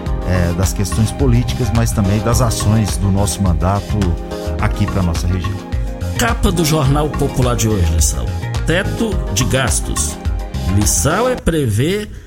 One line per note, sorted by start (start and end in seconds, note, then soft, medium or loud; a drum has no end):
0.00 4.55 G#3 medium
0.00 9.08 D#5 medium
0.05 0.15 F1 loud
0.05 2.01 F3 loud
0.05 0.18 F3 medium
0.05 2.01 G#3 medium
0.05 2.01 C4 medium
0.05 2.01 D#4 medium
0.05 4.55 F4 medium
0.05 2.02 G4 loud
0.05 4.55 G5 medium
0.05 kick loud
0.05 closed hi-hat medium
0.21 0.25 D#3 loud
0.21 open hi-hat medium
0.35 0.44 F1 loud
0.35 0.46 F3 medium
0.35 open hi-hat loud
0.35 high woodblock medium
0.50 0.54 F4 medium
0.50 closed hi-hat medium
0.63 kick loud
0.63 clap loud
0.63 closed hi-hat medium
0.78 0.82 F3 medium
0.91 1.00 D2 medium
0.91 open hi-hat loud
0.91 high woodblock medium
1.07 closed hi-hat medium
1.19 1.28 F2 loud
1.19 kick loud
1.19 closed hi-hat medium
1.34 1.45 F2 medium
1.34 closed hi-hat medium
1.48 1.57 C2 medium
1.48 open hi-hat loud
1.63 1.71 F2 medium
1.63 1.67 F4 medium
1.63 closed hi-hat medium
1.76 1.84 F3 medium
1.76 kick loud
1.76 clap loud
1.76 closed hi-hat medium
1.91 1.99 D#2 medium
1.91 closed hi-hat medium
2.04 2.16 D#3 medium
2.04 2.29 F3 medium
2.04 2.29 G#3 medium
2.04 2.29 C4 medium
2.04 2.29 D#4 medium
2.04 2.30 G4 loud
2.04 open hi-hat loud
2.19 2.26 C3 medium
2.19 closed hi-hat medium
2.31 2.42 F1 medium
2.31 3.99 F3 loud
2.31 2.44 F3 medium
2.31 3.99 G#3 medium
2.31 4.00 C4 medium
2.31 4.00 D#4 medium
2.31 4.00 G4 loud
2.31 kick loud
2.31 closed hi-hat medium
2.48 2.52 D#3 loud
2.60 2.70 F1 loud
2.60 2.72 F3 medium
2.60 open hi-hat loud
2.60 high woodblock medium
2.76 2.80 F4 medium
2.76 closed hi-hat medium
2.89 kick loud
2.89 clap loud
2.89 closed hi-hat medium
3.04 3.08 F3 medium
3.17 3.27 D2 medium
3.17 open hi-hat loud
3.32 closed hi-hat medium
3.46 kick loud
3.46 closed hi-hat medium
3.61 3.71 F2 medium
3.61 closed hi-hat medium
3.75 open hi-hat loud
3.89 4.04 C2 loud
3.89 3.93 F4 medium
3.89 closed hi-hat medium
4.02 4.12 F2 medium
4.02 4.27 F3 medium
4.02 4.10 F3 medium
4.02 4.27 G#3 medium
4.02 4.28 C4 medium
4.02 4.28 D#4 medium
4.02 4.28 G4 medium
4.02 kick loud
4.02 clap loud
4.02 closed hi-hat medium
4.17 closed hi-hat medium
4.30 4.42 D#3 medium
4.30 4.56 F3 medium
4.30 4.56 G#3 medium
4.30 4.56 C4 medium
4.30 4.56 D#4 medium
4.30 4.56 G#4 loud
4.30 muted slap bass stroke soft
4.30 open hi-hat loud
4.46 4.54 D#2 medium
4.46 4.53 C3 medium
4.46 closed hi-hat medium
4.58 4.68 A#1 loud
4.58 6.53 F3 medium
4.58 6.54 A#3 medium
4.58 4.70 A#3 medium
4.58 6.54 C4 medium
4.58 9.08 C4 medium
4.58 6.54 D#4 medium
4.58 6.54 G#4 loud
4.58 9.08 A#4 medium
4.58 9.08 G#5 medium
4.58 kick loud
4.58 closed hi-hat medium
4.73 4.78 G#3 loud
4.73 open hi-hat medium
4.87 4.96 A#1 loud
4.87 4.99 A#3 medium
4.87 open hi-hat loud
4.87 high woodblock medium
5.02 5.06 A#4 medium
5.02 closed hi-hat medium
5.16 kick loud
5.16 clap loud
5.16 closed hi-hat medium
5.31 5.35 A#3 medium
5.44 5.53 G2 medium
5.44 open hi-hat loud
5.44 high woodblock medium
5.59 closed hi-hat medium
5.72 5.81 A#2 loud
5.72 kick loud
5.72 closed hi-hat medium
5.87 5.97 A#2 medium
5.87 closed hi-hat soft
6.01 6.10 F2 medium
6.01 open hi-hat loud
6.16 6.24 A#2 medium
6.16 6.20 A#4 medium
6.16 closed hi-hat medium
6.29 6.37 A#3 medium
6.29 kick loud
6.29 clap loud
6.29 closed hi-hat medium
6.44 6.52 G#1 medium
6.44 closed hi-hat soft
6.57 6.82 F3 medium
6.57 6.68 G#3 medium
6.57 6.82 A#3 medium
6.57 6.82 C4 medium
6.57 6.82 D#4 medium
6.57 6.83 G#4 loud
6.57 open hi-hat loud
6.72 6.79 F3 medium
6.72 closed hi-hat medium
6.84 6.95 A#1 loud
6.84 8.80 F3 loud
6.84 8.80 A#3 medium
6.84 6.97 A#3 medium
6.84 8.80 C4 medium
6.84 8.81 D#4 medium
6.84 8.81 G#4 loud
6.84 kick loud
6.84 closed hi-hat medium
7.00 7.04 G#3 loud
7.14 7.23 A#1 loud
7.14 7.25 A#3 medium
7.14 open hi-hat loud
7.14 high woodblock medium
7.29 7.33 A#4 medium
7.29 closed hi-hat medium
7.42 kick loud
7.42 clap loud
7.42 closed hi-hat medium
7.57 7.61 A#3 medium
7.70 7.80 G2 medium
7.70 open hi-hat loud
7.85 closed hi-hat medium
7.99 kick loud
7.99 closed hi-hat medium
8.13 8.24 A#2 medium
8.13 closed hi-hat medium
8.27 8.36 F2 loud
8.27 open hi-hat loud
8.42 8.75 A#2 medium
8.42 8.46 A#4 medium
8.42 closed hi-hat medium
8.55 8.63 A#3 medium
8.55 kick loud
8.55 clap loud
8.55 closed hi-hat medium
8.71 closed hi-hat medium
8.83 8.93 G#1 medium
8.83 9.09 F3 medium
8.83 8.95 G#3 medium
8.83 9.09 A#3 medium
8.83 9.09 C4 medium
8.83 9.09 D#4 medium
8.83 9.09 G#4 loud
8.83 open hi-hat loud
8.98 9.05 F3 medium
8.98 closed hi-hat medium
9.11 9.21 F1 medium
9.11 11.07 F3 loud
9.11 9.23 F3 medium
9.11 11.07 G#3 medium
9.11 11.39 G#3 medium
9.11 11.07 C4 medium
9.11 11.07 D#4 medium
9.11 11.39 F4 medium
9.11 11.07 G4 loud
9.11 11.39 D#5 medium
9.11 11.39 G5 medium
9.11 kick loud
9.11 closed hi-hat medium
9.27 9.31 D#3 loud
9.27 open hi-hat medium
9.40 9.49 F1 loud
9.40 9.52 F3 medium
9.40 open hi-hat loud
9.40 high woodblock medium
9.55 9.59 F4 medium
9.55 closed hi-hat medium
9.68 kick loud
9.68 clap loud
9.68 closed hi-hat medium
9.84 9.88 F3 medium
9.97 10.06 D2 medium
9.97 open hi-hat loud
9.97 high woodblock medium
10.12 closed hi-hat medium
10.25 10.34 F2 loud
10.25 kick loud
10.25 closed hi-hat medium
10.39 10.50 F2 medium
10.39 closed hi-hat medium
10.53 10.62 C2 medium
10.53 open hi-hat loud
10.68 10.76 F2 medium
10.68 10.72 F4 medium
10.68 closed hi-hat medium
10.81 10.89 F3 medium
10.81 kick loud
10.81 clap loud
10.81 closed hi-hat medium
10.96 11.05 D#2 loud
10.96 closed hi-hat soft
11.10 11.21 D#3 medium
11.10 11.35 F3 medium
11.10 11.35 G#3 medium
11.10 11.35 C4 medium
11.10 11.35 D#4 medium
11.10 11.35 G4 loud
11.10 open hi-hat loud
11.24 11.31 C3 medium
11.24 closed hi-hat medium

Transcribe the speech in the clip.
é, das questões políticas, mas também das ações do nosso mandato aqui para nossa região. Capa do Jornal Popular de hoje, Lissau. Teto de gastos. Lissau é prever